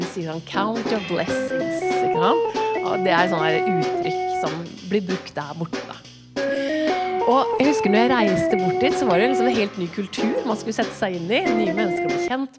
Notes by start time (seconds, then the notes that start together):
Already playing: F#1
0.00 snare, closed hi-hat
0.21 open hi-hat
0.32 C#2, open hi-hat
0.53 F3 B3 D#4
0.75 snare
0.85 F#3 A#3 E4 G#4, snare
0.95 F#2, kick, crash
1.27 C4, snare, closed hi-hat
1.38 G#2
1.47 E2 C4, open hi-hat
1.59 C#2 E4, open hi-hat
1.82 F#4
1.90 snare, closed hi-hat
2.15 A#4
2.22 A#1, open hi-hat
2.45 A4
2.54 A4, snare, closed hi-hat
2.74 E4 F#4, open hi-hat
2.85 C#2, open hi-hat
2.94 F#4
3.09 E4
3.17 snare, closed hi-hat
3.37 A#1 F#4, open hi-hat
3.49 B1, open hi-hat
3.82 snare, closed hi-hat
3.94 F4
4.02 F#4, open hi-hat
4.13 F#1, open hi-hat
4.46 snare, closed hi-hat
4.65 open hi-hat
4.77 F#1, open hi-hat
5.09 snare, closed hi-hat
5.41 A#1, open hi-hat
5.73 snare, closed hi-hat
5.93 open hi-hat
6.04 B1, open hi-hat
6.36 C#4, snare, closed hi-hat
6.55 B1 C#4, open hi-hat
6.68 F#1 D#4, open hi-hat
6.87 F#4, snare, ride
7.19 A#4, open hi-hat
7.31 F#1, open hi-hat
7.53 A4
7.63 A4, snare, closed hi-hat
7.86 F#4
7.95 A#1, open hi-hat
8.19 E4
8.26 snare, closed hi-hat
8.51 F#4
8.58 C#2, open hi-hat
8.90 snare, closed hi-hat
9.10 F#4, kick, ride
9.22 A#1
9.54 snare, closed hi-hat
9.73 open hi-hat
9.85 F#1, open hi-hat
10.18 F#3 A#3 E4 G#4, snare, closed hi-hat
10.37 F#1, open hi-hat
10.50 C#2, open hi-hat
10.81 snare, closed hi-hat
11.13 C#2, open hi-hat
11.46 F3 B3 D#4 F4, snare, closed hi-hat
11.66 E4, open hi-hat
11.76 G#1 F4, open hi-hat
11.97 F4
12.09 snare, closed hi-hat